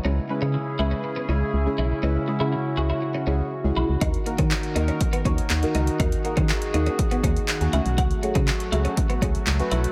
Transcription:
<<
  \new Staff \with { instrumentName = "Synth stab" } { \time 4/4 \key cis \minor \tempo 4 = 121 <gis cis' e' gis'>16 r16 <gis cis' e' b'>8. r16 <gis cis' e' b'>8. r16 <gis cis' e' gis'>8 r16 <gis cis' e' gis'>8 r16 | <gis cis' e' b'>16 r16 <gis cis' e' gis'>8. r16 <gis cis' e' gis'>8. r16 <gis cis' e' gis'>8 r16 <gis cis' e' gis'>8 r16 | <ais dis' fis' ais'>16 r16 <ais dis' fis' ais'>8. r16 <ais dis' fis' ais'>8. r16 <ais dis' fis' cis''>8 r16 <ais dis' fis' ais'>8 r16 | <ais dis' fis' ais'>16 r16 <ais dis' fis' ais'>8. r16 <ais dis' fis' ais'>8. r16 <ais dis' fis' gis'>8 r16 <ais dis' fis' gis'>16 <a cis' fis' gis'>8~ |
<a cis' fis' gis'>16 r16 <a cis' fis' gis'>8. r16 <a cis' fis' gis'>8. r16 <a cis' fis' gis'>8 r16 <a cis' fis' b'>8 r16 | }
  \new Staff \with { instrumentName = "Analog synth pad" } { \time 4/4 \key cis \minor << { gis'1 | fis'1 | ais'1 | gis'2.~ gis'8 r8 |
r1 | } \\ { <cis cis' e'>1~ | <cis cis' e'>1 | <dis dis'>1~ | <dis dis'>2.~ <dis dis'>8 <fis a>8~ |
<fis a>1 | } >> }
  \new Staff \with { instrumentName = "Clean electric guitar" } { \time 4/4 \key cis \minor cis'16 r8 cis'16 r8 e'16 cis'16 r16 b16 cis'16 r8. e'16 r16 | cis'16 r8 e'16 r8 fis'16 e'16 r16 cis'16 cis'16 r8. e'16 r16 | dis'16 r8 cis'16 r8 dis'16 cis'16 r16 b16 cis'16 r8. dis'16 r16 | dis'16 r8 cis'16 r8 dis'16 cis'16 r16 b16 cis'16 r8. e'16 r16 |
fis'16 r8 cis'16 r8 e'16 cis'16 r16 b16 cis'16 r8. e'16 r16 | }
  \new Staff \with { instrumentName = "FM bass" } { \clef bass \time 4/4 \key cis \minor cis,8 r16 cis8 r16 cis,8 r8 cis,8 cis,8 b,,8 | cis,8 r16 cis8 r16 cis,8 r8 cis,8 r16 cis,16 b,,16 cis,16 | dis,8 r16 dis8 r16 dis,8 r8 dis,8 dis,8 cis,8 | dis,8 r16 dis8 r16 dis,8 r8 dis,8 r16 dis,16 cis,16 b,,16 |
cis,8 r16 cis8 r16 cis,8 r8 cis,8 cis,8 b,,8 | }
  \new DrumStaff \with { instrumentName = "Drums" } \drummode { \time 4/4 r4 r4 r4 r4 | r4 r4 r4 r4 | <hh bd>16 hh16 hh16 <hh bd>16 <hc hh>16 hh16 hh16 hh16 <hh bd>16 hh16 <hh bd>16 hh16 <hc hh>16 hh16 hh16 hh16 | <hh bd>16 hh16 hh16 <hh bd>16 <hc hh>16 hh16 hh16 hh16 <hh bd>16 hh16 <hh bd>16 hh16 <hc hh>16 hh16 hh16 hh16 |
<hh bd>16 hh16 hh16 <hh bd>16 <hc hh>16 hh16 hh16 hh16 <hh bd>16 hh16 <hh bd>16 hh16 <hc hh>16 hh16 hh16 hh16 | }
>>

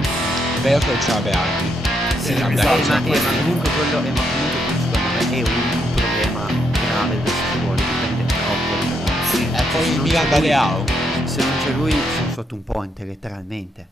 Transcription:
<<
  \new Staff \with { instrumentName = "Distorted electric guitar" } { \clef bass \time 4/4 \key c \lydian \tempo 4 = 116 <e, b, e>4 <e, b,>8 <f, c f>8 <e, b,>8 <e, b, e>8 <e, b,>8 <ais, f ais>8 | <e, b,>8 <e, b,>8 <e, b, e>8 <e, b,>8 <f, c f>8 <e, b,>8 <e, b, e>8 <e, b,>8 | <e, b, e>4 <e, b,>8 <f, c f>8 <e, b,>8 <e, b, e>8 <e, b,>8 <ais, f ais>8 | <e, b,>8 <e, b,>8 <e, b, e>8 <e, b,>8 <f, c f>8 <e, b,>8 <e, b, e>8 <e, b,>8 |
<e, b, e>4 <e, b,>8 <f, c f>8 <e, b,>8 <e, b, e>8 <e, b,>8 <ais, f ais>8 | <e, b,>8 <e, b,>8 <e, b, e>8 <e, b,>8 <f, c f>8 <e, b,>8 <e, b, e>8 <e, b,>8 | }
  \new Staff \with { instrumentName = "Distorted electric guitar" } { \clef bass \time 4/4 \key c \lydian <e, b, e>4 <e, b,>8 <f, c f>8 <e, b,>8 <e, b, e>8 <e, b,>8 <ais, f ais>8 | <e, b,>8 <e, b,>8 <e, b, e>8 <e, b,>8 <f, c f>8 <e, b,>8 <e, b, e>8 <e, b,>8 | <e, b, e>4 <e, b,>8 <f, c f>8 <e, b,>8 <e, b, e>8 <e, b,>8 <ais, f ais>8 | <e, b,>8 <e, b,>8 <e, b, e>8 <e, b,>8 <f, c f>8 <e, b,>8 <e, b, e>8 <e, b,>8 |
<e, b, e>4 <e, b,>8 <f, c f>8 <e, b,>8 <e, b, e>8 <e, b,>8 <ais, f ais>8 | <e, b,>8 <e, b,>8 <e, b, e>8 <e, b,>8 <f, c f>8 <e, b,>8 <e, b, e>8 <e, b,>8 | }
  \new Staff \with { instrumentName = "Distorted electric guitar" } { \clef bass \time 4/4 \key c \lydian <e, b, e>4 <e, b,>8 <f, c f>8 <e, b,>8 <e, b, e>8 <e, b,>8 <ais, f ais>8 | <e, b,>8 <e, b,>8 <e, b, e>8 <e, b,>8 <f, c f>8 <e, b,>8 <e, b, e>8 <e, b,>8 | <e, b, e>4 <e, b,>8 <f, c f>8 <e, b,>8 <e, b, e>8 <e, b,>8 <ais, f ais>8 | <e, b,>8 <e, b,>8 <e, b, e>8 <e, b,>8 <f, c f>8 <e, b,>8 <e, b, e>8 <e, b,>8 |
<e, b, e>4 <e, b,>8 <f, c f>8 <e, b,>8 <e, b, e>8 <e, b,>8 <ais, f ais>8 | <e, b,>8 <e, b,>8 <e, b, e>8 <e, b,>8 <f, c f>8 <e, b,>8 <e, b, e>8 <e, b,>8 | }
  \new Staff \with { instrumentName = "Picked electric bass" } { \clef bass \time 4/4 \key c \lydian e,,4 e,,8 f,,8 e,,8 e,,8 e,,8 ais,,8 | e,,8 e,,8 e,,8 e,,8 f,,8 e,,8 e,,8 e,,8 | e,,4 e,,8 f,,8 e,,8 e,,8 e,,8 ais,,8 | e,,8 e,,8 e,,8 e,,8 f,,8 e,,8 e,,8 e,,8 |
e,,4 e,,8 f,,8 e,,8 e,,8 e,,8 ais,,8 | e,,8 e,,8 e,,8 e,,8 f,,8 e,,8 e,,8 e,,8 | }
  \new DrumStaff \with { instrumentName = "Drums" } \drummode { \time 4/4 <cymc bd>4 cymc8 bd8 <cymc sn>8 bd8 cymc8 bd8 | <cymc bd>4 <cymc bd>4 <cymc sn>4 <cymc bd>4 | <cymc bd>4 cymc8 bd8 <cymc sn>8 bd8 cymc8 bd8 | <cymc bd>4 <cymc bd>4 <cymc sn>4 <cymc bd>4 |
<cymc bd>4 cymc8 bd8 <cymc sn>8 bd8 cymc8 bd8 | <cymc bd>4 <cymc bd>4 <cymc sn>4 <cymc bd>4 | }
>>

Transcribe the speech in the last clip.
Mm, vero che non c'era Beardi. Sì, eh, esatto, ma, eh, ma, comunque quello, eh, ma, comunque quello, secondo me è un, un, problema grave del Sassuolo, dipende troppo da Berardi. Sì. È cioè, come il Milan da Leao. Se non c'è lui sono sotto un ponte letteralmente.